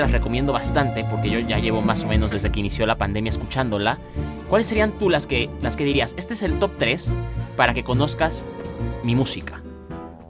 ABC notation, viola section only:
X:1
M:4/4
L:1/8
Q:1/4=103
K:Dm
V:1 name="Viola section"
[F,B,] z [F,B,] z [F,B,] [F,B,] [F,B,] [F,B,] | F F D F F z F F | F F D F F z F F | F F _D F F z F F |]